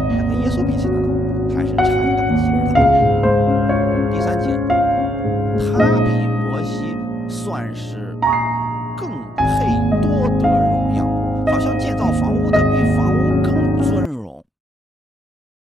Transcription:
grand piano
Already playing: G#1 D#5
0.09 D#2
0.34 B3
0.59 C#4
0.84 F#4
1.08 C#4
1.32 F#4
1.55 C#4
1.78 F#4 F#5
2.04 C#4
2.29 D#2
2.53 B3
2.75 C#2 F5
3.01 G#2
3.23 G#3 C5
3.47 C#4
3.69 F4 C#5
3.94 C#4
4.20 F4
4.45 C#4
4.70 F4 F5
4.98 C#4
5.25 G#2
5.53 G#3
5.75 A#1 G#3 C#4 D#4
5.80 C5 D#5
8.22 G#5 A#5
8.27 C#6 D#6
8.33 C7
9.38 G#1 G#5
9.66 D#2
9.92 G#3 D#5
10.19 C4
10.44 D#4 F5
10.71 C4
10.97 D#4
11.23 C4
11.47 D#4 D#5
11.74 C4
12.01 D#2
12.27 G#3
12.53 G#1 D#5
12.80 D#2
13.05 F#3
13.30 C#4
13.56 D#4
13.80 C#4

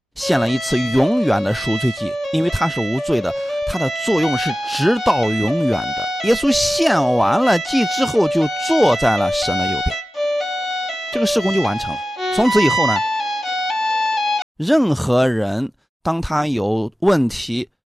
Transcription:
violin
0.22 C#5
0.48 E5
0.98 D5
1.23 C#5
1.50 E5
2.00 D5
2.24 C#5
2.49 E5
2.98 D5
3.24 C#5
3.49 D5
3.74 E5
4.23 F#5
4.49 G#5
4.99 F#5
5.23 E5
5.48 D5
5.73 F#5
6.20 E5
6.45 D5
6.95 C#5
7.19 D5
7.44 E5
7.68 F#5
8.18 D5
8.41 F#5
8.92 E5
9.18 D5
9.42 F#5
9.90 E5
10.15 D5
10.40 F#5
10.89 E5
11.14 D5
11.40 E5
11.64 G#5
12.19 F#4
12.46 B5
12.96 A5
13.20 G#5
13.45 F#5
13.70 A5
14.17 G#5

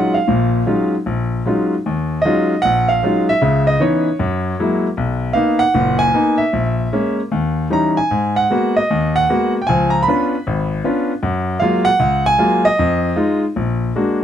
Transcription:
grand piano
Already playing: F#3 G#3 C#4 D#4 F4 F#5
0.14 F5
0.28 A#1 A#2
0.66 F#3 G#3 C#4 D#4 F4
1.06 A#1
1.46 F#3 G#3 C#4 D#4 F4
1.86 D#2
2.22 F#3 G#3 D#5
2.26 C#4 D#4 F4
2.62 A#1 F#5
2.88 F5
3.03 F#3 G#3 C#4 D#4 F4
3.29 E5
3.42 C#2 C#3
3.67 D#5
3.79 E3 B3 C#4 D#4 C#5
4.20 F#2
4.60 F#3 G#3 A#3 E4
4.97 B1
5.33 A#3 B3 D#4 F5
5.59 F#5
5.74 F#1 A#2
5.99 G#5
6.14 A#3 B3 D#4
6.38 E5
6.53 A#1
6.93 G#3 A#3 C#4
7.32 D#2
7.70 E3 G3 C#4 D#4 A#5
7.97 G#5
8.11 G#2
8.36 F#5
8.50 G#3 A#3 B3 F#4
8.76 D#5
8.90 D#2
9.16 F#5
9.29 G#3 A#3 B3 F#4
9.62 G5
9.67 C#2 F3 G#5
9.90 A#5
10.03 B5
10.08 B3 C#4 D4 F4
10.47 G#1
10.84 B3 C#4 D4 F4
11.23 F#2
11.60 F#3 G#3 A#3 F4 F5
11.85 F#5
12.00 C#2
12.26 G#5
12.39 F#3 G#3 A#3 F4
12.65 D#5
12.79 F2
13.16 G#3 D#4 F4
13.56 A#1
13.96 G#3 A#3 D4 F#4

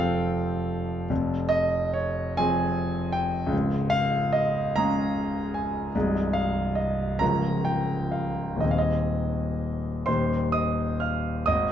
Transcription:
grand piano
Already playing: F1 F2 F3 C4 A4 F5 G5 A5
1.10 F1 F2
1.49 D#5
1.94 C#5
2.37 F3 C4 G#4 G#5
3.12 G5
3.47 C#2
3.52 C#1
3.90 F5
4.33 D#5
4.76 G#3 C#4 G#4 A#5
5.54 G#5
5.95 C1 C2 G#3 D#4 G#4
6.33 F5
6.75 D#5
7.19 C#1 C#2 F3 C#4 A#4 A#5
7.65 G5
8.12 F5
8.56 D#1 D#2
8.60 D#3 C4 G#4 D#5
8.71 F5
8.78 D#5
10.06 D#1 D#2 D#3 A#3 G4 C5 C6
10.52 D#5 D#6
11.00 F5 F6
11.46 G#1 D#5 D#6

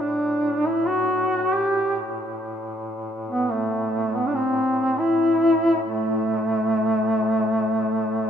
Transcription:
duduk
Already playing: A2
0.01 D4
0.67 E4
0.88 F#4
1.53 G4
3.29 B3
3.52 A3
4.15 B3
4.28 D4
4.36 C4
4.99 E4
5.83 A3

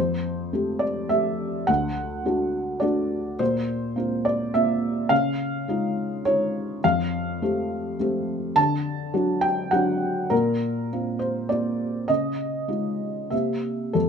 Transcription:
felt piano
Already playing: F2 C5
0.53 A3 C4 G4
0.79 D5
1.09 A3 C4 G4 E5
1.67 D2 F#5
2.25 A3 D4 F#4
2.80 A3 D4 F#4 D5
3.39 A#2 C5
3.96 A#3 C4 F4
4.25 D5
4.54 A#3 C4 F4 E5
5.09 C#3 F5
5.68 G#3 D#4 F4
6.25 G#3 D#4 F4 C#5
6.84 F2 F5
7.42 A3 C4 G4
8.00 A3 C4 G4
8.56 D3 A5
9.14 F#3 D4 F#4
9.41 G5
9.71 F#3 D4 F#4 F#5
10.30 A#2 A#4
10.93 A#3 C4 F4
11.19 C5
11.49 A#3 C4 F4 D5
12.08 C#3 D#5
12.68 G#3 D#4 F4
13.30 C3 A#3 C4 G4 E5
13.93 F2 A4

